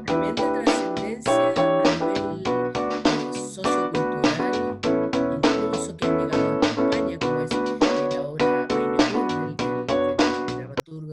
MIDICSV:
0, 0, Header, 1, 4, 480
1, 0, Start_track
1, 0, Key_signature, 2, "minor"
1, 0, Tempo, 594648
1, 66, Time_signature, 4, 2, 24, 8
1, 8717, End_track
2, 0, Start_track
2, 0, Title_t, "Upright piano"
2, 0, Program_c, 0, 0
2, 64, Note_on_c, 0, 62, 81
2, 68, Note_on_c, 0, 64, 78
2, 71, Note_on_c, 0, 67, 67
2, 75, Note_on_c, 0, 71, 94
2, 215, Note_off_c, 0, 62, 0
2, 217, Note_off_c, 0, 64, 0
2, 219, Note_off_c, 0, 67, 0
2, 221, Note_off_c, 0, 71, 0
2, 304, Note_on_c, 0, 62, 77
2, 305, Note_on_c, 0, 64, 66
2, 311, Note_on_c, 0, 67, 69
2, 314, Note_on_c, 0, 71, 88
2, 455, Note_off_c, 0, 62, 0
2, 456, Note_off_c, 0, 64, 0
2, 458, Note_off_c, 0, 67, 0
2, 460, Note_off_c, 0, 71, 0
2, 539, Note_on_c, 0, 62, 76
2, 542, Note_on_c, 0, 64, 66
2, 546, Note_on_c, 0, 67, 68
2, 549, Note_on_c, 0, 71, 73
2, 842, Note_off_c, 0, 62, 0
2, 844, Note_off_c, 0, 64, 0
2, 846, Note_off_c, 0, 67, 0
2, 847, Note_off_c, 0, 71, 0
2, 1022, Note_on_c, 0, 62, 85
2, 1023, Note_on_c, 0, 64, 82
2, 1028, Note_on_c, 0, 67, 87
2, 1030, Note_on_c, 0, 73, 101
2, 1173, Note_off_c, 0, 62, 0
2, 1174, Note_off_c, 0, 64, 0
2, 1176, Note_off_c, 0, 67, 0
2, 1177, Note_off_c, 0, 73, 0
2, 1262, Note_on_c, 0, 62, 75
2, 1264, Note_on_c, 0, 64, 70
2, 1269, Note_on_c, 0, 67, 74
2, 1271, Note_on_c, 0, 73, 97
2, 1488, Note_off_c, 0, 62, 0
2, 1489, Note_off_c, 0, 64, 0
2, 1491, Note_off_c, 0, 67, 0
2, 1493, Note_off_c, 0, 73, 0
2, 1617, Note_on_c, 0, 62, 81
2, 1619, Note_on_c, 0, 64, 72
2, 1622, Note_on_c, 0, 67, 66
2, 1627, Note_on_c, 0, 71, 84
2, 1846, Note_off_c, 0, 62, 0
2, 1846, Note_off_c, 0, 64, 0
2, 1848, Note_off_c, 0, 67, 0
2, 1851, Note_off_c, 0, 71, 0
2, 1977, Note_on_c, 0, 59, 78
2, 1980, Note_on_c, 0, 62, 68
2, 1986, Note_on_c, 0, 66, 81
2, 1989, Note_on_c, 0, 71, 86
2, 2130, Note_off_c, 0, 59, 0
2, 2132, Note_off_c, 0, 62, 0
2, 2134, Note_off_c, 0, 66, 0
2, 2136, Note_off_c, 0, 71, 0
2, 2215, Note_on_c, 0, 59, 70
2, 2219, Note_on_c, 0, 62, 73
2, 2222, Note_on_c, 0, 66, 76
2, 2226, Note_on_c, 0, 74, 80
2, 2369, Note_off_c, 0, 59, 0
2, 2371, Note_off_c, 0, 62, 0
2, 2373, Note_off_c, 0, 66, 0
2, 2375, Note_off_c, 0, 74, 0
2, 2457, Note_on_c, 0, 59, 68
2, 2465, Note_on_c, 0, 62, 65
2, 2465, Note_on_c, 0, 66, 61
2, 2470, Note_on_c, 0, 71, 73
2, 2760, Note_off_c, 0, 59, 0
2, 2764, Note_off_c, 0, 62, 0
2, 2764, Note_off_c, 0, 66, 0
2, 2767, Note_off_c, 0, 71, 0
2, 2941, Note_on_c, 0, 59, 81
2, 2944, Note_on_c, 0, 62, 80
2, 2947, Note_on_c, 0, 66, 83
2, 2950, Note_on_c, 0, 74, 105
2, 3092, Note_off_c, 0, 59, 0
2, 3093, Note_off_c, 0, 62, 0
2, 3095, Note_off_c, 0, 66, 0
2, 3096, Note_off_c, 0, 74, 0
2, 3175, Note_on_c, 0, 59, 74
2, 3179, Note_on_c, 0, 62, 74
2, 3181, Note_on_c, 0, 66, 80
2, 3186, Note_on_c, 0, 71, 88
2, 3404, Note_off_c, 0, 59, 0
2, 3406, Note_off_c, 0, 62, 0
2, 3407, Note_off_c, 0, 66, 0
2, 3410, Note_off_c, 0, 71, 0
2, 3539, Note_on_c, 0, 59, 82
2, 3541, Note_on_c, 0, 62, 69
2, 3547, Note_on_c, 0, 66, 75
2, 3548, Note_on_c, 0, 71, 89
2, 3766, Note_off_c, 0, 59, 0
2, 3767, Note_off_c, 0, 62, 0
2, 3770, Note_off_c, 0, 66, 0
2, 3770, Note_off_c, 0, 71, 0
2, 3903, Note_on_c, 0, 59, 84
2, 3908, Note_on_c, 0, 64, 73
2, 3909, Note_on_c, 0, 61, 76
2, 3911, Note_on_c, 0, 69, 84
2, 4053, Note_off_c, 0, 59, 0
2, 4055, Note_off_c, 0, 64, 0
2, 4056, Note_off_c, 0, 61, 0
2, 4057, Note_off_c, 0, 69, 0
2, 4139, Note_on_c, 0, 59, 79
2, 4141, Note_on_c, 0, 61, 78
2, 4145, Note_on_c, 0, 64, 66
2, 4148, Note_on_c, 0, 71, 75
2, 4291, Note_off_c, 0, 59, 0
2, 4292, Note_off_c, 0, 61, 0
2, 4294, Note_off_c, 0, 64, 0
2, 4295, Note_off_c, 0, 71, 0
2, 4380, Note_on_c, 0, 59, 70
2, 4383, Note_on_c, 0, 61, 67
2, 4386, Note_on_c, 0, 64, 64
2, 4390, Note_on_c, 0, 69, 87
2, 4682, Note_off_c, 0, 59, 0
2, 4683, Note_off_c, 0, 61, 0
2, 4685, Note_off_c, 0, 64, 0
2, 4687, Note_off_c, 0, 69, 0
2, 4859, Note_on_c, 0, 59, 90
2, 4861, Note_on_c, 0, 61, 76
2, 4865, Note_on_c, 0, 64, 86
2, 4869, Note_on_c, 0, 69, 89
2, 5011, Note_off_c, 0, 59, 0
2, 5012, Note_off_c, 0, 61, 0
2, 5014, Note_off_c, 0, 64, 0
2, 5016, Note_off_c, 0, 69, 0
2, 5094, Note_on_c, 0, 59, 78
2, 5096, Note_on_c, 0, 61, 80
2, 5103, Note_on_c, 0, 64, 68
2, 5105, Note_on_c, 0, 69, 100
2, 5323, Note_off_c, 0, 59, 0
2, 5325, Note_off_c, 0, 61, 0
2, 5328, Note_off_c, 0, 64, 0
2, 5329, Note_off_c, 0, 69, 0
2, 5461, Note_on_c, 0, 59, 76
2, 5464, Note_on_c, 0, 61, 80
2, 5468, Note_on_c, 0, 64, 73
2, 5469, Note_on_c, 0, 69, 89
2, 5687, Note_off_c, 0, 59, 0
2, 5689, Note_off_c, 0, 61, 0
2, 5691, Note_off_c, 0, 64, 0
2, 5691, Note_off_c, 0, 69, 0
2, 5818, Note_on_c, 0, 59, 86
2, 5823, Note_on_c, 0, 62, 74
2, 5828, Note_on_c, 0, 66, 72
2, 5830, Note_on_c, 0, 71, 87
2, 5970, Note_off_c, 0, 59, 0
2, 5973, Note_off_c, 0, 62, 0
2, 5975, Note_off_c, 0, 66, 0
2, 5976, Note_off_c, 0, 71, 0
2, 6058, Note_on_c, 0, 59, 75
2, 6065, Note_on_c, 0, 66, 71
2, 6066, Note_on_c, 0, 62, 70
2, 6071, Note_on_c, 0, 71, 90
2, 6210, Note_off_c, 0, 59, 0
2, 6214, Note_off_c, 0, 62, 0
2, 6214, Note_off_c, 0, 66, 0
2, 6217, Note_off_c, 0, 71, 0
2, 6300, Note_on_c, 0, 59, 78
2, 6303, Note_on_c, 0, 62, 68
2, 6307, Note_on_c, 0, 66, 66
2, 6308, Note_on_c, 0, 73, 78
2, 6602, Note_off_c, 0, 59, 0
2, 6603, Note_off_c, 0, 62, 0
2, 6606, Note_off_c, 0, 66, 0
2, 6606, Note_off_c, 0, 73, 0
2, 6778, Note_on_c, 0, 59, 84
2, 6778, Note_on_c, 0, 62, 85
2, 6783, Note_on_c, 0, 66, 84
2, 6786, Note_on_c, 0, 71, 107
2, 6930, Note_off_c, 0, 59, 0
2, 6931, Note_off_c, 0, 62, 0
2, 6933, Note_off_c, 0, 66, 0
2, 6934, Note_off_c, 0, 71, 0
2, 7017, Note_on_c, 0, 59, 80
2, 7019, Note_on_c, 0, 62, 76
2, 7023, Note_on_c, 0, 66, 76
2, 7026, Note_on_c, 0, 69, 89
2, 7245, Note_off_c, 0, 59, 0
2, 7246, Note_off_c, 0, 62, 0
2, 7248, Note_off_c, 0, 66, 0
2, 7250, Note_off_c, 0, 69, 0
2, 7374, Note_on_c, 0, 59, 82
2, 7376, Note_on_c, 0, 62, 73
2, 7383, Note_on_c, 0, 66, 73
2, 7385, Note_on_c, 0, 71, 81
2, 7604, Note_off_c, 0, 59, 0
2, 7605, Note_off_c, 0, 62, 0
2, 7608, Note_off_c, 0, 66, 0
2, 7609, Note_off_c, 0, 71, 0
2, 7739, Note_on_c, 0, 59, 78
2, 7742, Note_on_c, 0, 62, 70
2, 7745, Note_on_c, 0, 66, 69
2, 7748, Note_on_c, 0, 71, 88
2, 7891, Note_off_c, 0, 59, 0
2, 7893, Note_off_c, 0, 62, 0
2, 7894, Note_off_c, 0, 66, 0
2, 7895, Note_off_c, 0, 71, 0
2, 7978, Note_on_c, 0, 59, 73
2, 7979, Note_on_c, 0, 62, 77
2, 7982, Note_on_c, 0, 66, 66
2, 7987, Note_on_c, 0, 73, 87
2, 8131, Note_off_c, 0, 59, 0
2, 8131, Note_off_c, 0, 62, 0
2, 8132, Note_off_c, 0, 66, 0
2, 8135, Note_off_c, 0, 73, 0
2, 8216, Note_on_c, 0, 59, 64
2, 8219, Note_on_c, 0, 62, 65
2, 8220, Note_on_c, 0, 66, 73
2, 8227, Note_on_c, 0, 71, 82
2, 8520, Note_off_c, 0, 59, 0
2, 8521, Note_off_c, 0, 62, 0
2, 8522, Note_off_c, 0, 66, 0
2, 8525, Note_off_c, 0, 71, 0
2, 8717, End_track
3, 0, Start_track
3, 0, Title_t, "Fingered electric bass"
3, 0, Program_c, 1, 33
3, 65, Note_on_c, 1, 40, 97
3, 239, Note_off_c, 1, 40, 0
3, 305, Note_on_c, 1, 38, 79
3, 652, Note_off_c, 1, 38, 0
3, 783, Note_on_c, 1, 38, 82
3, 958, Note_off_c, 1, 38, 0
3, 1017, Note_on_c, 1, 35, 73
3, 1193, Note_off_c, 1, 35, 0
3, 1265, Note_on_c, 1, 52, 91
3, 1438, Note_off_c, 1, 52, 0
3, 1499, Note_on_c, 1, 40, 87
3, 1587, Note_off_c, 1, 40, 0
3, 1750, Note_on_c, 1, 31, 77
3, 1834, Note_off_c, 1, 31, 0
3, 1854, Note_on_c, 1, 33, 90
3, 1944, Note_off_c, 1, 33, 0
3, 1984, Note_on_c, 1, 35, 107
3, 2157, Note_off_c, 1, 35, 0
3, 2220, Note_on_c, 1, 38, 87
3, 2569, Note_off_c, 1, 38, 0
3, 2709, Note_on_c, 1, 37, 95
3, 3054, Note_off_c, 1, 37, 0
3, 3189, Note_on_c, 1, 38, 90
3, 3361, Note_off_c, 1, 38, 0
3, 3424, Note_on_c, 1, 35, 90
3, 3510, Note_off_c, 1, 35, 0
3, 3662, Note_on_c, 1, 30, 79
3, 3749, Note_off_c, 1, 30, 0
3, 3788, Note_on_c, 1, 31, 95
3, 3873, Note_off_c, 1, 31, 0
3, 3907, Note_on_c, 1, 33, 99
3, 4079, Note_off_c, 1, 33, 0
3, 4144, Note_on_c, 1, 28, 101
3, 4624, Note_off_c, 1, 28, 0
3, 4624, Note_on_c, 1, 40, 87
3, 4797, Note_off_c, 1, 40, 0
3, 4863, Note_on_c, 1, 40, 72
3, 5036, Note_off_c, 1, 40, 0
3, 5110, Note_on_c, 1, 45, 98
3, 5281, Note_off_c, 1, 45, 0
3, 5343, Note_on_c, 1, 45, 103
3, 5517, Note_off_c, 1, 45, 0
3, 5592, Note_on_c, 1, 40, 76
3, 5762, Note_off_c, 1, 40, 0
3, 5825, Note_on_c, 1, 35, 107
3, 5998, Note_off_c, 1, 35, 0
3, 6066, Note_on_c, 1, 38, 97
3, 6413, Note_off_c, 1, 38, 0
3, 6548, Note_on_c, 1, 37, 85
3, 6894, Note_off_c, 1, 37, 0
3, 7026, Note_on_c, 1, 38, 91
3, 7199, Note_off_c, 1, 38, 0
3, 7260, Note_on_c, 1, 35, 93
3, 7347, Note_off_c, 1, 35, 0
3, 7499, Note_on_c, 1, 31, 77
3, 7587, Note_off_c, 1, 31, 0
3, 7621, Note_on_c, 1, 33, 90
3, 7708, Note_off_c, 1, 33, 0
3, 7743, Note_on_c, 1, 35, 102
3, 7917, Note_off_c, 1, 35, 0
3, 7981, Note_on_c, 1, 30, 89
3, 8329, Note_off_c, 1, 30, 0
3, 8461, Note_on_c, 1, 35, 88
3, 8635, Note_off_c, 1, 35, 0
3, 8717, End_track
4, 0, Start_track
4, 0, Title_t, "Drums"
4, 61, Note_on_c, 9, 42, 82
4, 64, Note_on_c, 9, 36, 97
4, 142, Note_off_c, 9, 42, 0
4, 144, Note_off_c, 9, 36, 0
4, 298, Note_on_c, 9, 42, 89
4, 302, Note_on_c, 9, 36, 97
4, 379, Note_off_c, 9, 42, 0
4, 382, Note_off_c, 9, 36, 0
4, 537, Note_on_c, 9, 42, 95
4, 540, Note_on_c, 9, 38, 109
4, 618, Note_off_c, 9, 42, 0
4, 620, Note_off_c, 9, 38, 0
4, 780, Note_on_c, 9, 42, 61
4, 781, Note_on_c, 9, 36, 78
4, 861, Note_off_c, 9, 42, 0
4, 862, Note_off_c, 9, 36, 0
4, 1014, Note_on_c, 9, 42, 82
4, 1016, Note_on_c, 9, 36, 90
4, 1095, Note_off_c, 9, 42, 0
4, 1097, Note_off_c, 9, 36, 0
4, 1258, Note_on_c, 9, 42, 68
4, 1262, Note_on_c, 9, 36, 85
4, 1338, Note_off_c, 9, 42, 0
4, 1342, Note_off_c, 9, 36, 0
4, 1491, Note_on_c, 9, 38, 96
4, 1491, Note_on_c, 9, 42, 84
4, 1571, Note_off_c, 9, 38, 0
4, 1572, Note_off_c, 9, 42, 0
4, 1736, Note_on_c, 9, 42, 77
4, 1746, Note_on_c, 9, 36, 97
4, 1817, Note_off_c, 9, 42, 0
4, 1827, Note_off_c, 9, 36, 0
4, 1979, Note_on_c, 9, 42, 78
4, 1982, Note_on_c, 9, 36, 101
4, 2059, Note_off_c, 9, 42, 0
4, 2062, Note_off_c, 9, 36, 0
4, 2218, Note_on_c, 9, 42, 86
4, 2219, Note_on_c, 9, 36, 110
4, 2299, Note_off_c, 9, 42, 0
4, 2300, Note_off_c, 9, 36, 0
4, 2337, Note_on_c, 9, 38, 37
4, 2418, Note_off_c, 9, 38, 0
4, 2462, Note_on_c, 9, 42, 99
4, 2465, Note_on_c, 9, 38, 104
4, 2543, Note_off_c, 9, 42, 0
4, 2545, Note_off_c, 9, 38, 0
4, 2577, Note_on_c, 9, 42, 40
4, 2658, Note_off_c, 9, 42, 0
4, 2703, Note_on_c, 9, 42, 59
4, 2783, Note_off_c, 9, 42, 0
4, 2939, Note_on_c, 9, 36, 98
4, 2944, Note_on_c, 9, 42, 80
4, 3020, Note_off_c, 9, 36, 0
4, 3024, Note_off_c, 9, 42, 0
4, 3186, Note_on_c, 9, 36, 89
4, 3188, Note_on_c, 9, 42, 64
4, 3267, Note_off_c, 9, 36, 0
4, 3269, Note_off_c, 9, 42, 0
4, 3420, Note_on_c, 9, 38, 94
4, 3421, Note_on_c, 9, 42, 85
4, 3501, Note_off_c, 9, 38, 0
4, 3501, Note_off_c, 9, 42, 0
4, 3658, Note_on_c, 9, 42, 74
4, 3739, Note_off_c, 9, 42, 0
4, 3900, Note_on_c, 9, 42, 92
4, 3904, Note_on_c, 9, 36, 97
4, 3980, Note_off_c, 9, 42, 0
4, 3985, Note_off_c, 9, 36, 0
4, 4141, Note_on_c, 9, 42, 93
4, 4142, Note_on_c, 9, 36, 102
4, 4222, Note_off_c, 9, 42, 0
4, 4223, Note_off_c, 9, 36, 0
4, 4386, Note_on_c, 9, 42, 101
4, 4389, Note_on_c, 9, 38, 102
4, 4467, Note_off_c, 9, 42, 0
4, 4470, Note_off_c, 9, 38, 0
4, 4629, Note_on_c, 9, 42, 62
4, 4709, Note_off_c, 9, 42, 0
4, 4861, Note_on_c, 9, 36, 99
4, 4862, Note_on_c, 9, 42, 83
4, 4942, Note_off_c, 9, 36, 0
4, 4943, Note_off_c, 9, 42, 0
4, 5107, Note_on_c, 9, 36, 85
4, 5109, Note_on_c, 9, 42, 68
4, 5111, Note_on_c, 9, 38, 30
4, 5188, Note_off_c, 9, 36, 0
4, 5189, Note_off_c, 9, 42, 0
4, 5192, Note_off_c, 9, 38, 0
4, 5346, Note_on_c, 9, 38, 100
4, 5347, Note_on_c, 9, 42, 83
4, 5427, Note_off_c, 9, 38, 0
4, 5428, Note_off_c, 9, 42, 0
4, 5585, Note_on_c, 9, 42, 82
4, 5590, Note_on_c, 9, 36, 101
4, 5666, Note_off_c, 9, 42, 0
4, 5671, Note_off_c, 9, 36, 0
4, 5822, Note_on_c, 9, 42, 84
4, 5825, Note_on_c, 9, 36, 103
4, 5902, Note_off_c, 9, 42, 0
4, 5905, Note_off_c, 9, 36, 0
4, 6062, Note_on_c, 9, 42, 95
4, 6063, Note_on_c, 9, 36, 107
4, 6142, Note_off_c, 9, 42, 0
4, 6144, Note_off_c, 9, 36, 0
4, 6184, Note_on_c, 9, 42, 47
4, 6265, Note_off_c, 9, 42, 0
4, 6307, Note_on_c, 9, 42, 85
4, 6309, Note_on_c, 9, 38, 112
4, 6387, Note_off_c, 9, 42, 0
4, 6390, Note_off_c, 9, 38, 0
4, 6428, Note_on_c, 9, 42, 43
4, 6509, Note_off_c, 9, 42, 0
4, 6545, Note_on_c, 9, 42, 63
4, 6625, Note_off_c, 9, 42, 0
4, 6777, Note_on_c, 9, 36, 95
4, 6779, Note_on_c, 9, 42, 79
4, 6858, Note_off_c, 9, 36, 0
4, 6860, Note_off_c, 9, 42, 0
4, 7020, Note_on_c, 9, 42, 81
4, 7023, Note_on_c, 9, 36, 81
4, 7101, Note_off_c, 9, 42, 0
4, 7103, Note_off_c, 9, 36, 0
4, 7256, Note_on_c, 9, 38, 105
4, 7257, Note_on_c, 9, 42, 92
4, 7337, Note_off_c, 9, 38, 0
4, 7337, Note_off_c, 9, 42, 0
4, 7501, Note_on_c, 9, 42, 77
4, 7582, Note_off_c, 9, 42, 0
4, 7741, Note_on_c, 9, 36, 98
4, 7742, Note_on_c, 9, 42, 89
4, 7822, Note_off_c, 9, 36, 0
4, 7823, Note_off_c, 9, 42, 0
4, 7979, Note_on_c, 9, 36, 106
4, 7981, Note_on_c, 9, 42, 88
4, 8060, Note_off_c, 9, 36, 0
4, 8062, Note_off_c, 9, 42, 0
4, 8224, Note_on_c, 9, 42, 86
4, 8226, Note_on_c, 9, 38, 100
4, 8304, Note_off_c, 9, 42, 0
4, 8307, Note_off_c, 9, 38, 0
4, 8345, Note_on_c, 9, 42, 40
4, 8426, Note_off_c, 9, 42, 0
4, 8461, Note_on_c, 9, 36, 75
4, 8461, Note_on_c, 9, 42, 59
4, 8541, Note_off_c, 9, 36, 0
4, 8542, Note_off_c, 9, 42, 0
4, 8717, End_track
0, 0, End_of_file